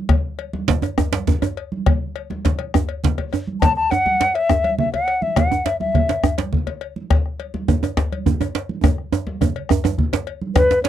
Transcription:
0.09 bombo rim, bombo low, cowbell, djembe slap, djembe tone, low conga, djembe bass
0.39 cowbell, high conga
0.53 djembe slap, djembe tone, high conga
0.68 bombo rim, bombo low, cowbell, djembe slap, high conga, low conga
0.82 cowbell, djembe tone
0.98 bombo rim, djembe slap, djembe tone, djembe bass
1.12 cowbell, djembe slap, high conga
1.27 bombo low, high conga, djembe tone, low conga
1.42 cowbell, djembe slap, djembe tone
1.57 cowbell
1.72 high conga
1.86 bombo rim, bombo low, cowbell, djembe slap, djembe tone, djembe bass, low conga
2.16 cowbell, djembe slap
2.30 djembe slap, high conga, djembe tone
2.45 bombo rim, bombo low, cowbell, djembe slap, low conga
2.59 bombo rim, cowbell, djembe slap, high conga
2.74 bombo rim, djembe slap, djembe tone, djembe bass
2.89 cowbell
3.04 bombo rim, bombo low, djembe slap, high conga, low conga
3.18 bombo rim, cowbell, djembe slap, djembe tone, high conga
3.33 bombo rim, cowbell, djembe tone
3.47 high conga
3.61 A5, bombo rim, bombo low, cowbell, djembe slap, djembe tone, low conga, djembe bass
3.76 A5, bombo rim
3.91 F#5, cowbell, high conga, djembe tone
4.06 djembe slap, djembe tone, high conga
4.21 bombo rim, cowbell, djembe slap, high conga
4.35 E5, cowbell
4.50 bombo rim, djembe slap, djembe tone, djembe bass
4.64 cowbell, high conga
4.78 E5, high conga, low conga
4.94 F#5, cowbell, djembe slap, djembe tone
5.08 cowbell
5.22 E5, high conga
5.36 F#5, bombo rim, bombo low, cowbell, djembe slap, djembe tone, low conga, djembe bass
5.51 bombo rim, djembe tone
5.65 E5, cowbell, djembe slap, high conga
5.80 E5, djembe slap, high conga, djembe tone
5.94 bombo rim, bombo low, cowbell, high conga, low conga
6.09 cowbell, djembe slap
6.23 bombo rim, djembe slap, djembe tone, djembe bass
6.38 cowbell, djembe slap, high conga
6.53 bombo low, high conga, low conga
6.67 cowbell, djembe slap, djembe tone
6.81 cowbell
6.96 high conga
7.10 bombo rim, bombo low, cowbell, djembe slap, djembe tone, djembe bass, low conga
7.26 bombo rim
7.40 cowbell, high conga
7.54 djembe slap, djembe tone, high conga
7.68 bombo rim, bombo low, cowbell, djembe tone, high conga, low conga
7.83 cowbell, djembe tone
7.97 bombo rim, djembe slap, djembe tone, djembe bass
8.12 cowbell, high conga
8.26 bombo low, djembe tone, high conga, low conga
8.41 cowbell, djembe slap, djembe tone
8.55 cowbell, djembe slap
8.69 high conga
8.84 bombo rim, bombo low, cowbell, djembe slap, djembe tone, djembe bass, low conga
8.98 bombo rim, high conga
9.12 cowbell, djembe tone, high conga
9.27 djembe slap, djembe tone, high conga
9.41 bombo rim, bombo low, cowbell, djembe tone, low conga
9.56 cowbell, djembe slap
9.69 bombo rim, djembe slap, djembe tone, djembe bass
9.84 bombo rim, cowbell, high conga, djembe tone
9.98 bombo low, high conga, low conga
10.13 cowbell, djembe slap, high conga, djembe tone
10.27 cowbell, djembe slap
10.42 high conga
10.55 B4, bombo rim, bombo low, cowbell, djembe slap, djembe tone, low conga, djembe bass
10.70 djembe slap, djembe tone
10.84 C#5, cowbell, djembe slap

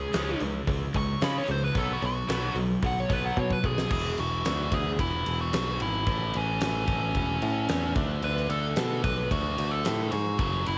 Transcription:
Already playing: C#3 G#3 G#4
0.13 C#2 C#3 G#3 C#4, snare, open hi-hat
0.40 C#2 C#3 G#3, open hi-hat
0.67 C#2 C#3 G#3, kick, open hi-hat
0.94 C#2 C#3 G#3 C#6, kick, open hi-hat
1.21 C#3 G#3 C#4 B5, snare, open hi-hat
1.38 C#5
1.48 C#2 C#3 G#3 C5, open hi-hat
1.64 B4
1.75 B1 B2 F#3 B3, kick, open hi-hat
1.79 A4
1.93 F#4
2.02 B1 B2 F#3, open hi-hat
2.06 F#4
2.28 B1 B2 F#3 B3, snare, open hi-hat
2.55 B1 B2 F#3, open hi-hat
2.82 B1 B2 F#3 F#5, kick, open hi-hat
3.00 C#5
3.09 B1 B2 F#3 B3, kick, open hi-hat
3.13 B4
3.25 F#5
3.37 B2 F#3 C#5, kick
3.50 B4, kick
3.64 B1 B2 F#3 G#4, kick
3.78 snare
3.90 E1 E2 B2 E3 G#4, kick, crash
4.18 E1 F#4, ride
4.45 D2 F#4, snare, ride
4.72 D2 G#4, kick, ride
4.99 E1 E4, kick, ride
5.26 E1, ride
5.41 F#4
5.53 B1, snare, ride
5.80 G#1 E4, ride
6.06 A1 A2 E3 A3 E4, kick, ride
6.34 A1 C#4, ride
6.61 A1 C#4, snare, ride
6.88 A1, kick, ride
7.15 E1, kick, ride
7.42 A2, ride
7.69 E2, snare, ride
7.95 D2 D3 A3 D4, kick, ride
8.22 D2 B4, ride
8.37 snare
8.49 D2 A4, ride
8.76 B2, snare, ride
9.04 B1 B4, kick, ride
9.31 D2 F#4, kick, ride
9.58 D2, ride
9.71 A4
9.85 A2, snare, ride
10.11 G#2 F#4, ride
10.39 F#1 F#2 C#3 F#3 F#4, kick, ride
10.66 F#1 E4, ride

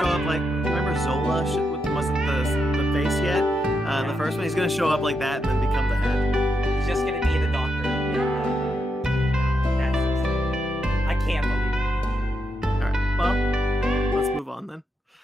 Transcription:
0.04 D2 D3 B4
0.63 D3 G3 B3 G4 B4
0.96 A4
1.24 D3 G3 B3 G4
1.53 B3 G4
1.84 D2 D3 A4
2.15 B4
2.44 D3 A3 D4 G4
2.62 A4
2.74 D5
3.04 D3 A3 D4 G4 B4
3.34 D4 G4 A4
3.64 A1 A2 G4
4.24 D3 A3 D4 G4
4.54 D4 G4
4.84 D3 A3 D4 G4
5.44 G1 G2 A4
5.74 B4
6.03 D3 G3 B3 G4 B4
6.34 B3 G4 D5
6.63 D3 G3 B3 G4 D5
6.94 B3 G4
7.22 D2 D3 B4
7.54 B4
7.84 D3 G3 B3 G4 B4
8.14 B3 G4 A4
8.44 D3 G3 B3 G4
9.04 C2 C3 B4
9.34 C5
9.63 E3 G3 C4 E4
9.93 C4 E4 D5
10.23 E3 G3 C4 E4 D5
10.53 D5
10.83 G1 G2 C5
11.43 B2 B4
11.73 C5
12.03 A2
12.63 G1 G2 A4
12.95 B4
13.22 D3 G3 B3 G4 B4
13.54 D5
13.82 D3 G3 B3 G4 D5
14.12 B3 G4

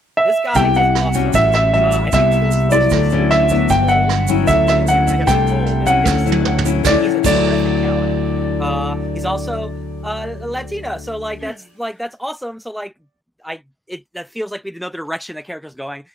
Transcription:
0.17 E5
0.55 C2 C3 B3 E4 G4 G5, kick, closed hi-hat, shaker
0.74 F#5, closed hi-hat, shaker
0.95 cross-stick, closed hi-hat
1.13 G3 C#4 F#4, kick, closed hi-hat, shaker
1.33 A1 A2 E5, kick, closed hi-hat, shaker
1.52 E5, cross-stick, closed hi-hat, shaker
1.74 G3 C#4 F#4 E5, closed hi-hat
1.92 kick, closed hi-hat, shaker
2.12 C2 C3 G3 B3 E4 E5, kick, cross-stick, closed hi-hat, shaker
2.32 closed hi-hat, shaker
2.51 closed hi-hat, shaker
2.71 F#3 E4 D5, kick, closed hi-hat, shaker
2.90 D2 D3, kick, cross-stick, closed hi-hat, shaker
3.10 F#3 C#4 E4, closed hi-hat, shaker
3.31 E5, cross-stick, closed hi-hat
3.49 F#3 B3 D4, kick, closed hi-hat, shaker
3.69 G1 G2 G5, kick, closed hi-hat, shaker
3.88 F#5, closed hi-hat, shaker
4.09 cross-stick, closed hi-hat
4.27 F#3 C#4 E4, kick, closed hi-hat, shaker
4.47 D2 D3 E5, kick, closed hi-hat, shaker
4.67 E5, cross-stick, closed hi-hat, shaker
4.87 F#3 C#4 E4 F#5, closed hi-hat, shaker
5.07 kick, closed hi-hat, shaker
5.27 C2 C3 G3 A3 D4 G5, kick, cross-stick, closed hi-hat, shaker
5.47 closed hi-hat, shaker
5.66 closed hi-hat
5.86 F#3 C#4 E4 F#5, kick, closed hi-hat, shaker
6.05 D2 D3, kick, snare, shaker
6.26 F#3 C#4 E4, shaker
6.32 high tom
6.45 mid tom
6.58 mid tom
6.65 F#3 C#4 E4, shaker
6.83 D2 D3 F#3 D5, kick, snare, shaker
6.87 C#4 E4
7.23 D2 D3 F#3 D5, kick, crash, shaker
7.28 E4

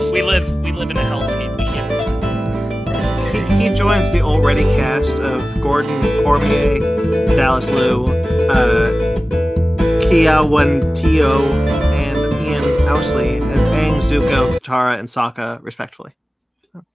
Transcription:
Already playing: D2 D3 A4
0.00 A3 D4 E4
0.16 D5
0.31 D2, muted nylon-string guitar stroke
0.48 D2
0.63 D3 A3 D4 E4
0.79 D2 A3 D4 E4
0.94 A1 A2 E3 G3 C4 E4 C5
1.02 A2
1.19 A1 E5
1.27 G3 C4 E4 D5
1.59 A1 E5, muted nylon-string guitar stroke
1.66 E3 G3 C4 E4
1.71 E3 G3 C4 E4
1.75 A1 E3 G3 C4 E4 A4
1.90 E3 G3 C4 E4 D5
1.99 E5
2.06 A1 G3 C4 E4 F5
2.21 A1 A2 E3 G3 C4 E4 E5
2.31 A2
2.46 A1
2.54 G3 C4 E4 G4
2.70 D5
2.86 A1 E5, muted nylon-string guitar stroke
2.93 E3 G3 C4 E4 E5
2.98 E3 G3 C4 E4 D5
3.02 A1 E3 G3 C4 E4
3.17 E3 G3 C4 E4 C5
3.33 A1 F3 G3 C4 E4
3.49 G1 D3 G3 B3 D4 G4 D5
3.57 G2 C5
3.65 B3 D4 G4 D5
3.73 G1
3.81 B3 D4 G4 C5
3.89 E5
3.97 B3 D4 G4 D5
4.13 G1 C5, muted nylon-string guitar stroke
4.28 G1 G4
4.34 B4
4.43 G3 B3 D4 G4 A4
4.52 G3 B3 D4 G4
4.56 G1 G3 B3 D4 G4
4.60 D3 G3 B3 D4 G4 B4
4.74 D2 D3 A3 D4 A4
4.78 D4 E4
4.84 D3
4.92 A3 D4 E4
5.00 D2
5.07 C3 A3 D4 E4 G4
5.22 B2 A3 D4 E4
5.28 G4
5.38 A1 A2 A4, muted nylon-string guitar stroke
5.56 A1
5.71 E3 A3 C4 E4
5.78 E3 A3 C4 E4
5.82 E3 A3 C4 E4
5.87 E3 A3 C4 E4
6.02 A1 E3 A3 E4 A4 B4
6.18 E4 A4 B4
6.27 A1
6.33 A3 E4 A4 B4
6.40 A3 E4 A4 B4
6.44 A3 E4 A4 B4
6.49 E3 A3 E4 A4 B4
6.65 A1, muted nylon-string guitar stroke
6.80 E2 E4 A4 B4
6.97 A3 E4 A4 B4
7.04 E2
7.12 E4 A4 B4
7.27 A1 E3 A3 E4 A4 B4
7.43 E4 A4 B4
7.50 A1
7.60 A3 E4 A4 B4
7.67 A3 E4 A4 B4
7.71 A3 E4 A4 B4
7.76 E3 A3 E4 A4 B4
7.90 A1, muted nylon-string guitar stroke
8.06 E2 E4 A4 B4
8.23 A3 E4 A4 B4
8.30 E2
8.39 E4 A4 B4
8.54 A1 E3 A3 E4 A4 B4
8.78 A1
8.84 A3 E4 A4 B4
9.00 E4 A4 B4
9.16 A1, muted nylon-string guitar stroke
9.31 E2 E4 A4 B4
9.56 E2
9.78 A1 E3 A3 E4 A4 B4
10.03 A1
10.10 A3 E4 A4 B4
10.26 E4 A4 B4
10.42 A1, muted nylon-string guitar stroke
10.58 E2 E4 A4 B4
10.82 E2
11.03 D2 D3 A4, muted nylon-string guitar stroke
11.20 F3 A3 D4 E4
11.24 F3 D4 E4
11.29 F3 A3 D4 E4
11.33 D3 A3 D4 E4 C5
11.37 F3 A3 D4 E4
11.51 D2 D4
11.67 D3 F3 A3 D4 D5
11.71 E4 E5
11.76 D2
11.81 D2 D5
11.99 A1 A4, muted nylon-string guitar stroke
12.14 A3 D4 E4 D5
12.31 D2 D3 C5, muted nylon-string guitar stroke
12.47 A3 D4 E4
12.53 F3 A3 D4 E4
12.58 F3 A3 D4 E4
12.62 D3 F3 A3 D4 E4 B4
12.78 D2 D4
12.94 D3 F3 A3 D4 E4 A4
13.01 D2
13.09 D2 D4
13.24 A1 C3, muted nylon-string guitar stroke
13.41 B2 A3 D4 E4
13.55 A1 A2 E3 A3 C4 E4 B4
13.65 C5
13.71 A3 C4 E4 D5
13.88 A3 C4 E4 C5
14.02 A1 E4
14.19 E3 C4 E4 B4, muted nylon-string guitar stroke
14.25 A1 E3 A3 C4 E4 C5
14.30 A1 E3 A3 C4 E4
14.35 E3 A3 C4 E4 B4
14.49 E2 E3 A3 C4 E4 B4

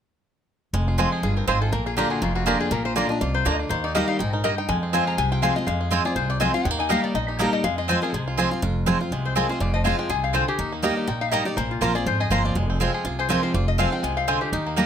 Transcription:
0.73 F1 F2 G#3
0.88 F4
0.98 F3 G#3 C4 F4 C5 G#5
1.12 G#4
1.23 G1 G2 F4 G#4
1.37 C4 A#4
1.47 G#1 G#2 C4 F4 G#4 C5 G#5
1.61 F4 A4
1.72 A#1 A#2 A#3 A#4
1.86 F4 G#4
1.97 D3 A#3 D4 F4 G4 D5 A#5
2.10 F#4 G#4
2.22 F1 F2 A#3 F4
2.35 F4 F#4
2.46 D3 A#3 D4 F4 G4 G#4 D5 A#5
2.60 F4 G#4
2.71 A#1 A#2 A#3 A#4
2.85 F4 C5
2.96 D3 A#3 D4 F4 D5 A#5
3.09 D4 F4 D#5
3.21 C2 C3 F4 D5
3.34 A#3 C5
3.45 D2 D3 A#3 D4 F4 D5 A#5
3.53 D#5
3.59 F4 D5
3.69 D#2 D#3 A#3 C5
3.84 D#4 D5
3.95 G3 A#3 D#4 G4 D#5 A#5
4.08 D#4 F5
4.19 A#1 G#2 D#4 G5
4.33 D#4 A#4
4.44 G2 A#3 D#4 G4 D#5 A#5
4.58 D#4 G5
4.69 F2 G#3 G#5
4.83 C4
4.93 F3 G#3 C4 F4 C5 G#5
5.07 G#4 A#5
5.18 C2 C3 C4 G#5
5.32 F4 G5
5.42 F3 G#3 C4 F4 G#4 C5 F5 G#5
5.56 G#3 C4 F4 D#5
5.66 F2 G#3 F5
5.81 F4
5.91 F3 G#3 C4 F4 C5 G#5
6.05 C4 F4 G#4 D5
6.16 C2 C3 F4 C5
6.30 C4 D5
6.40 F3 G#3 C4 F4 G#4 C5 D#5 G#5
6.54 C4 F4 F5
6.65 D#2 D#3 G#3 G5
6.71 A#3
6.79 D#4 G#5
6.89 G3 A#3 D#4 G4 D#5 F5 A#5
7.04 D#4 D5
7.15 A#1 A#2 D#4 D#5
7.28 D#4 G4
7.39 G3 A#3 D#4 G4 A#4 D#5 A#5
7.53 A#3 D#5
7.64 F2 G#3 F5
7.78 F4 D#5
7.88 F3 G#3 C4 F4 C5 G#5
8.02 C4 F4 G#4 A#4
8.13 C2 C3 G#3 G#4
8.28 F4
8.37 F3 G#3 C4 F4 G#4 C5 G#5
8.51 C4 F4
8.62 F1 F2 F4
8.86 F3 G#3 C4 F4 C5 G#5
9.01 C4 F4
9.11 C2 C3 G#3
9.25 C4 C5
9.36 F3 G#3 C4 F4 A#4 C5 G#5
9.49 C4 F4 C5
9.60 F1 F2 F4 D5
9.74 F3 D#5
9.84 F3 G#3 C4 F4 C5 F5 G#5
9.99 G#3 G5
10.09 C2 C3 G#4 G#5
10.24 C4 F5
10.33 D3 C4 F4 C5 G#5
10.48 G4 G#4
10.59 D#2 D#3 D#4
10.72 A#3
10.83 G3 A#3 D#4 G4 D#5 A#5
10.97 D#4
11.07 A#1 A#2 A#3 G5
11.21 D#4 F5
11.32 G3 A#3 D#4 G4 D#5 A#5
11.45 D#4 G4 D5
11.57 A#1 A#2 A#3 C5
11.71 F4
11.81 A#1 F3 A#3 C4 F4 A#4 C5 A#5
11.95 C4 F4 G#4 D5
12.06 G#1 F2 F4 C5
12.20 G#4 D#5
12.30 G1 F3 A#3 C4 F4 C5 F5 A#5
12.45 F4 D5
12.55 F1 F2 G#3
12.70 C4
12.80 F3 G#3 C4 F4 C5 G#5
12.94 G#4
13.04 C2 C3 F4
13.19 G#4 C5
13.29 F3 G#3 C4 F4 A#4 C5 G#5
13.43 F4 C5
13.54 F1 F2 F4 D5
13.68 D#5
13.78 F3 G#3 C4 F4 C5 F5 G#5
13.92 F4 G5
14.03 C2 C3 G#3 G#5
14.17 C4 F5
14.28 D3 G#3 C4 F4 C5 G#5
14.41 F4 G4
14.52 D#2 D#3 D#4
14.67 A#3
14.76 G3 A#3 D#4 G4 D#5 A#5

